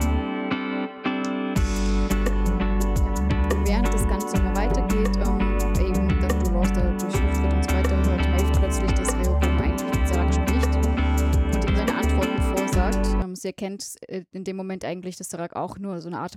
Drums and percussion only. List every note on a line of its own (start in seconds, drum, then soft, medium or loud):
0.02 high conga medium
0.02 cabasa medium
1.56 kick loud
1.56 crash medium
1.56 high bongo soft
1.56 cabasa medium
1.76 cabasa soft
2.11 cabasa medium
2.26 cross-stick medium
2.26 high bongo medium
2.26 cabasa medium
2.46 low conga medium
2.46 cabasa soft
2.80 high bongo medium
2.80 cabasa medium
2.96 kick loud
2.96 cabasa medium
3.16 cabasa soft
3.31 kick loud
3.51 cross-stick medium
3.51 high bongo medium
3.51 cabasa medium
3.66 cabasa medium
3.86 cabasa soft
4.00 kick medium
4.00 high bongo medium
4.00 high conga medium
4.20 cabasa medium
4.35 kick loud
4.35 cabasa medium
4.55 cabasa soft
4.70 high bongo medium
4.70 low conga medium
4.90 cabasa medium
5.05 cross-stick medium
5.05 cabasa medium
5.25 high bongo medium
5.25 high conga medium
5.25 cabasa soft
5.60 cabasa medium
5.75 kick loud
5.75 cabasa medium
5.94 high bongo medium
5.94 low conga loud
5.94 cabasa soft
6.10 kick loud
6.10 low conga medium
6.30 cross-stick medium
6.30 high conga medium
6.30 cabasa medium
6.45 high bongo soft
6.45 cabasa medium
6.65 cabasa soft
6.80 kick medium
7.00 cabasa medium
7.14 kick loud
7.14 high bongo medium
7.14 cabasa medium
7.34 cabasa soft
7.69 high bongo soft
7.69 cabasa medium
7.85 cross-stick medium
7.85 cabasa medium
8.04 low conga medium
8.04 cabasa soft
8.39 high bongo medium
8.39 cabasa medium
8.54 kick loud
8.54 cabasa medium
8.74 cabasa soft
8.89 kick loud
8.89 high bongo soft
9.08 cross-stick medium
9.08 cabasa medium
9.24 cabasa medium
9.43 cabasa soft
9.59 kick medium
9.59 high bongo medium
9.59 high conga medium
9.78 cabasa medium
9.94 kick loud
9.94 cabasa medium
10.13 high bongo soft
10.13 cabasa soft
10.28 low conga medium
10.48 cabasa medium
10.63 cross-stick medium
10.63 cabasa medium
10.83 high bongo medium
10.83 high conga medium
10.83 cabasa soft
11.18 cabasa medium
11.33 kick loud
11.33 high bongo soft
11.33 cabasa medium
11.52 low conga medium
11.52 cabasa soft
11.68 kick loud
11.68 low conga medium
11.88 cross-stick medium
11.88 high conga medium
11.88 cabasa medium
12.03 high bongo medium
12.03 cabasa medium
12.23 high conga medium
12.23 cabasa soft
12.38 kick medium
12.57 high bongo soft
12.57 cabasa medium
12.72 kick loud
12.72 closed hi-hat medium
12.72 high bongo soft
12.72 cabasa medium
12.92 closed hi-hat soft
12.92 cabasa soft